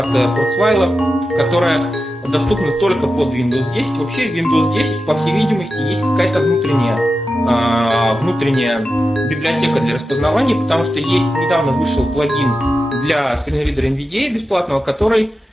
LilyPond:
<<
  \new Staff \with { instrumentName = "Glockenspiel" } { \time 7/8 \key bes \dorian \tempo 4 = 96 r4. aes''2~ | aes''8 r2. | r2. r8 | r2. r8 |
r2. r8 | r8 bes''4. c'''16 ees'''4~ ees'''16 | }
  \new Staff \with { instrumentName = "Vibraphone" } { \time 7/8 \key bes \dorian des'8 bes'4 des'8 bes'8 des'8 aes'8 | des'8 bes'8 bes4 aes'8 des'8 aes'8 | c'8 aes'8 bes4 aes'8 c'8 g'8 | des'8 bes'8 bes4 aes'8 des'8 aes'8 |
c'8 aes'8 bes4 aes'8 c'8 g'8 | des'8 bes'8 bes4 aes'8 des'8 aes'8 | }
  \new Staff \with { instrumentName = "Bass clarinet" } { \clef bass \time 7/8 \key bes \dorian bes,4 f,4 bes,4. | bes,4 f,4 bes,4. | aes,4 ees4 aes,4. | bes,4 f,4 bes,4. |
aes,4 ees4 aes,4. | bes,4 f,4 bes,4. | }
>>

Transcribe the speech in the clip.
от Kurzweil, которая доступна только под Windows 10. Вообще Windows 10, по всей видимости, есть какая-то внутренняя, э, внутренняя библиотека для распознавания, потому что есть недавно вышел плагин для скринридера NVDA бесплатного, который